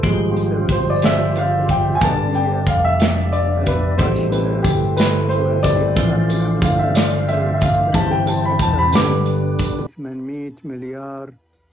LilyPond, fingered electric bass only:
\new Staff \with { instrumentName = "Fingered electric bass" } { \clef bass \time 6/8 \key g \mixolydian \tempo 4. = 61 aes,,4 g,,2 | g,,4 f,,2 | a,,4 g,,2 | a,,4 g,,2 |
g,,4 e,,8 g,,4 r8 | }